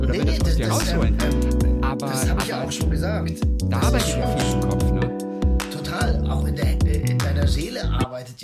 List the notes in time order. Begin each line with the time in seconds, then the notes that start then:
Already playing: C2 A3 C4 D4 G4 C5, downlifter
0.22 kick
0.40 A1, kick, closed hi-hat
0.63 A2
0.81 A1, clap, closed hi-hat
1.02 kick
1.19 B1 A3 B3 D4 F#4 B4, clap, closed hi-hat
1.31 closed hi-hat
1.42 closed hi-hat
1.51 closed hi-hat
1.61 kick, closed hi-hat
2.00 closed hi-hat
2.22 D2, kick
2.41 clap, closed hi-hat
2.63 E2
2.81 E2, kick, closed hi-hat
3.42 kick
3.60 F#2, closed hi-hat
3.82 B2 A4 D5, kick
4.01 B1 B4 E5, clap, closed hi-hat
4.22 B4 F#5
4.39 B1 G3 D4 E4 F#4 B4, clap, closed hi-hat
4.51 closed hi-hat
4.62 closed hi-hat
4.71 closed hi-hat
4.80 kick, closed hi-hat
5.02 cross-stick
5.20 closed hi-hat
5.42 C2, kick
5.61 clap, closed hi-hat
5.83 D2
6.01 D2, kick, closed hi-hat
6.62 kick
6.81 E2, kick, closed hi-hat
6.94 closed hi-hat
7.03 B2
7.07 closed hi-hat
7.21 E2, clap, closed hi-hat
7.42 kick
7.61 open hi-hat
7.83 G#1
7.99 A1 A3 C4 E4 G4 A4 G5 A5, kick, closed hi-hat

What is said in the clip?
oder will das aus dir rausholen. ähm, ähm, aber das habe ich ja auch schon gesagt. da Das arbeitet ja viel so. im Kopf, ne? Total. Auch in, der, in deiner Seele arbeitet